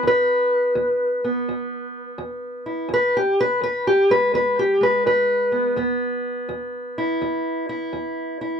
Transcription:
steel-string acoustic guitar
Already playing: B3
0.03 E2
0.07 B4
0.75 E2
1.24 B3
1.49 E2
2.18 E2
2.66 E4
2.89 E2
2.94 B4
3.17 G4
3.40 B4
3.61 E2 B4
3.87 G4
4.10 G#3 B4
4.34 E2 B4
4.59 G4
4.81 G#3 B4
5.06 E2 B4
5.52 B3
5.76 E2 B3
6.49 E2
6.98 E4
7.22 E2
7.69 E4
7.93 E2
8.41 E4

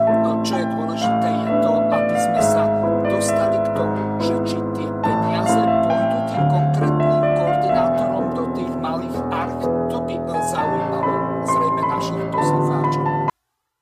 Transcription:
grand piano
Already playing: A1 A2 E5
0.07 A3 C4 E4 A5
0.53 G5
1.01 A1 A2 F5
1.47 B3 D4 E5
1.92 D5
2.15 F5
2.37 G#1 G#2 E5
2.83 B3 E4
3.05 D5
3.29 E5
3.75 G#1 G#2
4.20 B3 E4
5.04 A1 A2 A5
5.46 A3 C4 E4 F5
5.67 E5
5.90 G5
6.34 D1 D2 F5
6.81 A3 D4 F4
7.00 E5
7.23 D5
7.47 F5
7.69 E1 E2 E5
8.19 E3 C4 A4
9.14 E1 E2
9.63 E3 B3 G#4
10.34 G#5
10.58 A0 A1 A5
11.03 E3 C4 A4 B5
11.48 C6
11.83 B5
11.97 A0 A1
12.34 B5
12.38 D3 B3 F4 A5
12.84 B5
13.06 A5

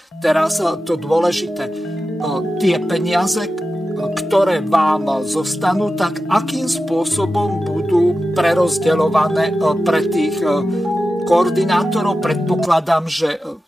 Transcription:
marimba
0.11 E3
0.24 G#3
0.37 G#4
0.50 D#5
0.62 D#4
0.74 E4
0.86 D#4
0.98 G#3
1.11 D#4
1.23 G#3
1.34 G#4
1.47 D#5
1.60 G#4
1.73 D#4
1.85 E3
1.97 A3
2.09 A4
2.20 F#5
2.32 F#4
2.45 G#4
2.57 F#4
2.70 A3
2.82 E4
2.95 F#4
3.08 A4
3.21 F#5
3.35 A4
3.48 F#4
3.61 E3
3.75 G#3
3.88 G#4
3.99 D#5
4.13 D#4
4.25 E4
4.38 D#4
4.50 G#3
4.63 D#4
4.76 G#3
4.88 G#4
5.01 D#5
5.14 G#4
5.26 D#4
5.39 C#3
5.50 E3
5.63 E4
5.75 D#5
5.88 D#4
6.00 E4
6.13 D#4
6.26 E3
6.38 C#4
6.51 D#4
6.64 E4
6.75 D#5
6.88 E4
7.00 D#4
7.11 G#2
7.25 G#3
7.37 G#4
7.48 G5
7.62 G4
7.73 G#4
7.85 G4
7.98 G#3
8.09 D#3
8.22 G4
8.34 G#4
8.45 G5
8.57 G#4
8.70 G4
8.82 F3
8.94 G#3
9.05 G#4
9.18 G5
9.30 G4
9.42 G#4
9.53 G4
9.65 G#3
9.77 F4
9.89 G4
10.01 G#4
10.13 G5
10.24 G#4
10.37 G4
10.48 F#3
10.61 A#3
10.73 A#4
10.85 G#5
10.97 G#4
11.10 A#4
11.22 G#4
11.34 A#3
11.47 E3
11.60 G#3
11.72 G#4
11.84 F#5
11.97 F#4
12.10 G#4
12.22 D3
12.35 F#3
12.47 F#4
12.59 E5

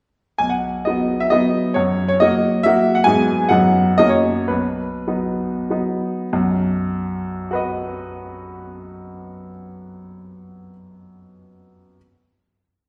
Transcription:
grand piano
0.38 B1 G#5
0.49 F#5
0.85 F#3 B3 D#4 D#5
1.20 E5
1.30 F#3 B3 D#4 D#5
1.74 F#2 C#5
2.08 C#5
2.20 F#3 A#3 F#4 D#5
2.63 F#3 A#3 F#4 E5
2.95 F#5
3.04 G#2 F#3 B3 D#4 G#5
3.49 F#2 F#3 B3 D#4 F#5
3.98 F#2 F#3 A#3 C#4 D#5
4.09 C#5
4.48 B1 B4
5.08 F#3 B3 D#4
5.70 F#3 B3 D#4
6.33 B1 F#2
7.51 F#4 B4
7.55 D#5

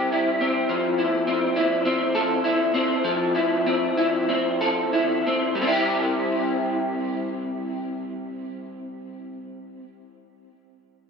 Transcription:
clean electric guitar
Already playing: G3 C4 E4 G4
0.12 E4
0.41 C4
0.69 F3
0.98 E4
1.27 C4
1.56 E4
1.85 C4
2.15 A4
2.44 E4
2.74 C4
3.04 F3
3.35 E4
3.66 C4
3.97 E4
4.29 C4
4.61 A4
4.93 E4
5.26 C4
5.55 G3
5.62 C4
5.67 E4
5.72 G4

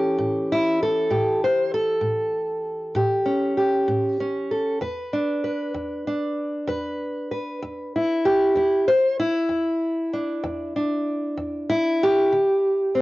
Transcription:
steel-string acoustic guitar
Already playing: E3 C#4 G4 A4
0.19 A2
0.52 E4
0.83 A4
1.10 A2 G4
1.44 C5
1.74 A4
2.01 A2
2.95 A2 G4
3.26 C#4
3.57 G4
3.88 A2
4.20 C#4
4.51 A4
4.81 E2 B4
5.13 D4
5.44 B4
5.74 E2
6.07 D4
6.67 E2 B4
7.31 B4
7.62 E2
7.96 E4
8.25 G4
8.55 E2 E4
8.88 C5
9.20 E4
9.49 E2
10.13 D4
10.43 E2
10.76 D4
11.38 E2
11.70 E4
12.03 G4
12.32 D3
12.95 C4

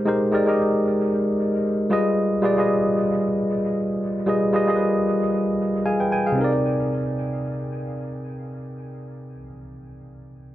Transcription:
tine electric piano
Already playing: G#3 D#4 G4 A#4 C5
0.05 G#3 D#4 G4 A#4 C5
0.32 G#3 D#4 G4 A#4 D5
0.46 G#3 D#4 G4 A#4 D#5
1.90 G3 F4 G#4 B4 D#5
2.42 G3 F4 G#4 B4 D5
2.57 G3 F4 G#4 B4 D#5
4.26 G3 F4 G#4 B4 D#5
4.53 G3 F4 G#4 B4 D#5
4.67 G3 F4 G#4 A#4 D#5
4.76 B4
5.86 G#4 F5 G#5
6.00 B4 G5
6.12 B4 G5 G#5
6.27 G#4 F5
6.32 C3 C4
6.38 D#4 A#4
6.44 D5

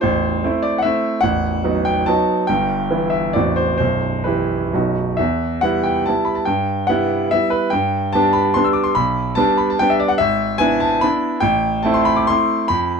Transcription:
grand piano
0.01 A0 A1 C5
0.44 A3 C4 E4
0.62 D5
0.78 E5 F#5
0.85 A3 C4 E4
1.21 A0 A1 F#5
1.64 F#3 B3 D#4
1.85 G5
2.06 F#3 B3 D#4 A5
2.47 G1 G2 G5
2.91 E3 B3 E4
3.10 E5
3.33 A0 A1 E3 C4 F#4 D5
3.56 C5
3.78 B0 B1 C5
4.24 E3 E4 G4 B4
4.73 B0 B1 F#3 D#4 F#4
5.17 E2 E5
5.61 G3 B3 E4 F#5
5.83 G5
6.06 G3 B3 E4 A5
6.25 B5
6.35 A5
6.45 G2 G5
6.87 G3 B3 E4 F#5
7.31 G3 B3 E4 E5
7.50 B4
7.70 G2 G5
8.13 G3 B3 D4 A5
8.33 B5
8.54 G3 B3 D4 C6
8.64 E6
8.73 D6
8.84 C6
8.95 B1 B5
9.35 G3 B3 D4 A5
9.57 B5
9.70 A5
9.79 G3 B3 D4 G5
9.90 E5
10.00 D5
10.08 F#5
10.18 G#1 E5
10.58 B3 D4 E4 G#5
10.80 A5
11.01 B3 D4 E4 B5
11.40 A1 G5
11.83 A3 C4 E4 A5
11.94 C6
12.05 B5
12.16 D6
12.27 A3 C4 E4 C6
12.68 F2 B5

